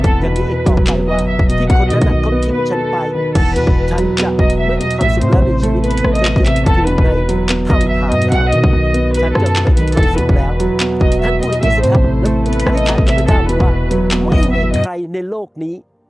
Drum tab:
CC |------------------------------------------------------------------------------------------------|------------------------------------------------------------------------------------------------|x-----------------------------------------------------------------------------------------------|------------------------------------------------------------------------------------------------|
HH |x-----------------x-----------------x-----------x-----------------x-----------------x-----------|x-----------x-----x-----------------------x-----------------------------------------------------|x-----------x-----------------------x-----------x-----------------x-----------------x-----x-----|x-----------x-----------------------x-----------x---x---x---------x-----------------x-----x-----|
CP |------------------------------------------------x-----------------------------------------------|------------------------------------------------------------------------------------------------|------------------------------------------------x-----------------------------------------------|------------------------------------------------------------------------x-----------x-----------|
SD |------------------------------------------------------------------------------------------------|------------------------------------------------------------------------------------------------|------------------------------------------------------------------------------------------------|------------------------------------------------------------r-----------------------------------|
BD |o-----------------------------------o-----o-----------------------------------o-----------------|o-----------------o-----------------------------------------------------------------------------|o-----------------o-----------------------------------------o-----------------------------------|------------------o-----------------------------------------------------------o-----------------|

CC |------------------------------------------------------------------------------------------------|------------------------------------------------------------------------------------------------|------------------------------------------------------------------------------------------------|------------------------------------------------------------------------------------------------|
HH |x-----------x-----------------------x-----------x-----------------x-----------------x-----x-----|x-----------x-----------------------x-----------x-----------------x-----------------x-----x--x--|x--x--------x-----------------------x-----------x-----------------x-----------------x-----x-----|x-----------x-----------------------x-----------x---x---x---------x-----------------x-----x-----|
CP |------------------------------------------------x-----------------------------------------------|------------------------------------------------------------------------x-----------------------|------------------------------------------------x-----------------------------------------------|------------------------------------------------------------------------x-----------x-----------|
SD |------------------------------------------------------------------------------------------------|------------------------------------------------------------r-----------------------------------|------------------------------------------------------------------------------------------------|------------------------------------------------------------r-----------------------------------|
BD |o-----------------o-----------------------------------------o-----------------------------------|------------------o-----------------------------------------------------------o-----------------|o-----------------o-----------------------------------------o-----------------------------------|------------------o-----------------------------------------------------------o-----------------|

CC |------------------------------------------------------------------------------------------------|
HH |x-----------x-----------------------x-----------x-----------------x-----------------x-----x-----|
CP |------------------------------------------------x-----------------------------------------------|
SD |------------------------------------------------------------------------------------------------|
BD |o-----------------o-----------------------------------------o-----------------------------------|